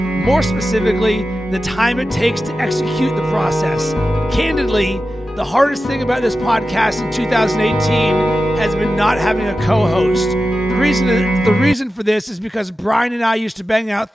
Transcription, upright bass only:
0, 0, Header, 1, 2, 480
1, 0, Start_track
1, 0, Key_signature, 5, "minor"
1, 0, Tempo, 374065
1, 302, Time_signature, 5, 2, 24, 8
1, 15053, End_track
2, 0, Start_track
2, 0, Title_t, "Upright bass"
2, 0, Program_c, 0, 32
2, 0, Note_on_c, 0, 32, 55
2, 249, Note_off_c, 0, 32, 0
2, 307, Note_on_c, 0, 32, 61
2, 2649, Note_off_c, 0, 32, 0
2, 2691, Note_on_c, 0, 32, 60
2, 5031, Note_off_c, 0, 32, 0
2, 5082, Note_on_c, 0, 32, 55
2, 6980, Note_off_c, 0, 32, 0
2, 7500, Note_on_c, 0, 32, 64
2, 9861, Note_off_c, 0, 32, 0
2, 9896, Note_on_c, 0, 32, 65
2, 12244, Note_off_c, 0, 32, 0
2, 12285, Note_on_c, 0, 32, 68
2, 14642, Note_off_c, 0, 32, 0
2, 14695, Note_on_c, 0, 32, 68
2, 15053, Note_off_c, 0, 32, 0
2, 15053, End_track
0, 0, End_of_file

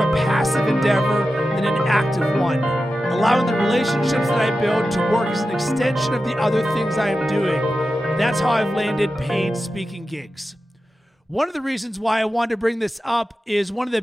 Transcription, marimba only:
0, 0, Header, 1, 2, 480
1, 0, Start_track
1, 0, Tempo, 555556
1, 828, Time_signature, 3, 2, 24, 8
1, 9748, End_track
2, 0, Start_track
2, 0, Title_t, "Marimba"
2, 0, Program_c, 0, 12
2, 0, Note_on_c, 0, 51, 63
2, 111, Note_on_c, 0, 48, 73
2, 146, Note_off_c, 0, 51, 0
2, 230, Note_on_c, 0, 55, 59
2, 265, Note_off_c, 0, 48, 0
2, 385, Note_off_c, 0, 55, 0
2, 475, Note_on_c, 0, 50, 75
2, 590, Note_on_c, 0, 60, 69
2, 626, Note_off_c, 0, 50, 0
2, 710, Note_on_c, 0, 48, 69
2, 745, Note_off_c, 0, 60, 0
2, 865, Note_off_c, 0, 48, 0
2, 1188, Note_on_c, 0, 51, 64
2, 1306, Note_on_c, 0, 55, 70
2, 1344, Note_off_c, 0, 51, 0
2, 1438, Note_on_c, 0, 51, 55
2, 1463, Note_off_c, 0, 55, 0
2, 1553, Note_on_c, 0, 48, 76
2, 1588, Note_off_c, 0, 51, 0
2, 1673, Note_on_c, 0, 55, 60
2, 1706, Note_off_c, 0, 48, 0
2, 1826, Note_off_c, 0, 55, 0
2, 1912, Note_on_c, 0, 50, 82
2, 2029, Note_on_c, 0, 60, 59
2, 2066, Note_off_c, 0, 50, 0
2, 2157, Note_on_c, 0, 48, 61
2, 2184, Note_off_c, 0, 60, 0
2, 2307, Note_off_c, 0, 48, 0
2, 2625, Note_on_c, 0, 53, 65
2, 2749, Note_on_c, 0, 56, 70
2, 2783, Note_off_c, 0, 53, 0
2, 2872, Note_on_c, 0, 53, 65
2, 2904, Note_off_c, 0, 56, 0
2, 3025, Note_off_c, 0, 53, 0
2, 3109, Note_on_c, 0, 56, 68
2, 3265, Note_off_c, 0, 56, 0
2, 3353, Note_on_c, 0, 50, 82
2, 3470, Note_on_c, 0, 60, 58
2, 3506, Note_off_c, 0, 50, 0
2, 3586, Note_on_c, 0, 48, 61
2, 3625, Note_off_c, 0, 60, 0
2, 3743, Note_off_c, 0, 48, 0
2, 4069, Note_on_c, 0, 53, 59
2, 4188, Note_on_c, 0, 56, 56
2, 4224, Note_off_c, 0, 53, 0
2, 4314, Note_on_c, 0, 53, 51
2, 4344, Note_off_c, 0, 56, 0
2, 4466, Note_off_c, 0, 53, 0
2, 4552, Note_on_c, 0, 56, 61
2, 4706, Note_off_c, 0, 56, 0
2, 4787, Note_on_c, 0, 50, 69
2, 4906, Note_on_c, 0, 60, 60
2, 4944, Note_off_c, 0, 50, 0
2, 5033, Note_on_c, 0, 48, 61
2, 5063, Note_off_c, 0, 60, 0
2, 5186, Note_off_c, 0, 48, 0
2, 5511, Note_on_c, 0, 51, 62
2, 5641, Note_on_c, 0, 55, 57
2, 5665, Note_off_c, 0, 51, 0
2, 5762, Note_on_c, 0, 51, 53
2, 5788, Note_off_c, 0, 55, 0
2, 5909, Note_off_c, 0, 51, 0
2, 5990, Note_on_c, 0, 55, 48
2, 6145, Note_off_c, 0, 55, 0
2, 6231, Note_on_c, 0, 50, 60
2, 6385, Note_off_c, 0, 50, 0
2, 6477, Note_on_c, 0, 48, 58
2, 6627, Note_off_c, 0, 48, 0
2, 6949, Note_on_c, 0, 51, 62
2, 7077, Note_on_c, 0, 55, 52
2, 7104, Note_off_c, 0, 51, 0
2, 7194, Note_on_c, 0, 51, 42
2, 7227, Note_off_c, 0, 55, 0
2, 7346, Note_off_c, 0, 51, 0
2, 7431, Note_on_c, 0, 55, 49
2, 7585, Note_off_c, 0, 55, 0
2, 7666, Note_on_c, 0, 50, 57
2, 7823, Note_off_c, 0, 50, 0
2, 7908, Note_on_c, 0, 48, 47
2, 8032, Note_on_c, 0, 53, 64
2, 8064, Note_off_c, 0, 48, 0
2, 8253, Note_off_c, 0, 53, 0
2, 9748, End_track
0, 0, End_of_file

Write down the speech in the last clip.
a passive endeavor than an active one, allowing the relationships that I build to work as an extension of the other things I am doing. That's how I've landed paid speaking gigs. One of the reasons why I wanted to bring this up is one of the